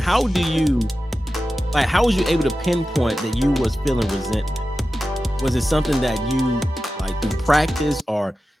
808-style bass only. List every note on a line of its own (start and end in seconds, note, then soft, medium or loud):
0.00 0.65 A1 loud
0.67 1.10 A1 medium
1.13 1.56 A1 medium
1.58 1.92 A1 medium
1.96 2.51 G1 loud
2.50 2.94 A1 loud
3.33 3.43 E1 loud
3.42 3.62 G1 medium
3.64 4.31 G1 loud
4.33 4.77 G1 medium
4.79 5.23 G1 medium
5.25 5.59 G1 medium
5.62 6.18 F1 loud
6.16 6.60 G1 loud
7.00 7.10 D1 medium
7.08 7.28 G1 medium
7.31 7.98 A1 loud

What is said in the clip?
How do you like how was you able to pinpoint that you was feeling resentment? Was it something that you like through practice or